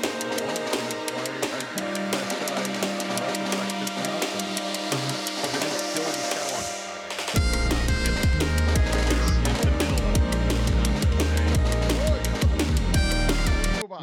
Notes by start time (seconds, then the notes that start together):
Already playing: A#3 D#4 G#4 C5 D5 A#5, riser
0.02 A#3 D#4 G#4 C5, snare, closed hi-hat, ride
0.21 closed hi-hat, ride
0.31 snare
0.35 A#3 D#4, closed hi-hat, ride
0.40 G#4 D#5
0.48 snare
0.56 closed hi-hat, ride
0.66 snare
0.73 snare, closed hi-hat, ride
0.83 snare
0.91 closed hi-hat, ride
1.08 closed hi-hat, ride
1.17 snare
1.26 closed hi-hat, ride
1.42 snare, closed hi-hat, ride
1.53 snare
1.60 closed hi-hat, ride
1.75 G3 D#4 F5 D6, closed hi-hat, ride
1.79 F4 D5
1.95 closed hi-hat, ride
2.13 snare, closed hi-hat, ride
2.22 snare
2.30 snare, closed hi-hat, ride
2.40 snare
2.48 snare, closed hi-hat, ride
2.57 snare, ride
2.65 snare, closed hi-hat
2.74 snare, ride
2.81 G3 D#4 F4 D5, snare, closed hi-hat, ride
2.92 snare
3.00 snare, closed hi-hat, ride
3.09 snare
3.14 G3 D#4, closed hi-hat, ride
3.19 F4 F5
3.27 snare
3.35 closed hi-hat, ride
3.45 snare
3.52 snare, closed hi-hat, ride
3.62 snare
3.70 closed hi-hat, ride
3.87 closed hi-hat, ride
3.96 snare
4.01 G3 D#4, closed hi-hat, ride
4.06 F4 D#5
4.22 snare, closed hi-hat, ride
4.31 snare
4.39 closed hi-hat, ride
4.54 G3 D#4, closed hi-hat, ride
4.58 F4 D5
4.75 closed hi-hat, ride
4.92 snare, closed hi-hat, ride
5.02 snare
5.09 snare, closed hi-hat, ride
5.27 closed hi-hat, ride
5.37 snare
5.43 snare, closed hi-hat, ride
5.54 snare, ride
5.60 G3 D#4 F4 D5, snare, closed hi-hat, ride
5.71 snare, ride
5.79 closed hi-hat
5.93 G3 D#4, closed hi-hat, ride
5.98 F4 F5
6.06 snare
6.14 closed hi-hat, ride
6.24 snare
6.31 snare, closed hi-hat, ride
6.40 snare
6.49 snare, closed hi-hat, ride
7.10 snare
7.19 snare
7.28 snare
7.33 A#1 G#3 A#3 C4 D#4 A#4 F5, kick, closed hi-hat, impact
7.37 G#4 C5, ride
7.53 cross-stick, closed hi-hat, ride
7.71 D#5, snare, closed hi-hat, ride
7.80 cross-stick, snare
7.88 C5, kick, snare, closed hi-hat, ride
8.06 closed hi-hat, ride
8.16 snare
8.23 kick, closed hi-hat, ride
8.33 D#2, ride
8.39 A#3 D#4 G#4 A#4 C5, snare, closed hi-hat, ride
8.58 closed hi-hat, ride
8.67 snare
8.72 A#1 A#3 D#4 G#4, kick, closed hi-hat, ride
8.77 G#4 D#5
8.85 snare
8.92 G#4, cross-stick, snare, closed hi-hat, ride
8.98 snare, ride
9.01 snare, ride
9.06 snare, ride
9.10 snare, closed hi-hat, ride
9.19 cross-stick, snare
9.28 kick, closed hi-hat, ride
9.45 snare, closed hi-hat, ride
9.49 snare, ride
9.54 snare, ride
9.58 A#3 D#4, snare, ride
9.63 D#2 G#4 D5, kick, closed hi-hat, ride
9.80 snare, closed hi-hat, ride
9.88 kick, cross-stick, snare
9.98 F1, closed hi-hat, ride
10.12 A#1 A#3 D#4, kick, closed hi-hat, ride
10.16 G#4 C5
10.32 cross-stick, closed hi-hat, ride
10.50 snare, closed hi-hat, ride
10.59 cross-stick, snare
10.67 kick, snare, closed hi-hat, ride
10.85 closed hi-hat, ride
10.95 snare
11.02 kick, closed hi-hat, ride
11.12 D#2, ride
11.18 A#3 D#4 G#4 C5, snare, closed hi-hat, ride
11.37 closed hi-hat, ride
11.47 snare
11.52 A#1 A#3 D#4, kick, closed hi-hat, ride
11.56 G#4 D#5
11.65 snare
11.72 cross-stick, closed hi-hat, ride
11.81 snare
11.89 snare, closed hi-hat, ride
11.99 cross-stick, snare
12.07 kick, closed hi-hat, ride
12.25 closed hi-hat, ride
12.34 snare
12.41 D#2, kick, closed hi-hat, ride
12.59 snare, closed hi-hat, ride
12.69 kick, cross-stick, snare
12.77 F1, closed hi-hat, ride
12.91 D#1 F3 G3 D#4 G4 G5, kick, closed hi-hat, ride
12.95 F4 D5
13.11 cross-stick, closed hi-hat, ride
13.29 F5, snare, closed hi-hat, ride
13.38 cross-stick, snare
13.47 D5, kick, snare, closed hi-hat, ride
13.64 closed hi-hat, ride
13.73 snare